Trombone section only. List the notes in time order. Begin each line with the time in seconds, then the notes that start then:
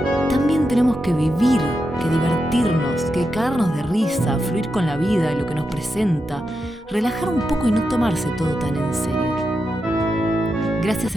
Already playing: C#3 B3
1.40 E3
4.19 B3
4.89 D#3
6.32 A#3
6.85 B3
7.02 B3
7.37 D#4
7.71 D#4
8.24 B3
8.42 B3
8.77 D#4
9.12 D#4
9.65 B3
9.84 E4
10.55 C#4
11.05 B3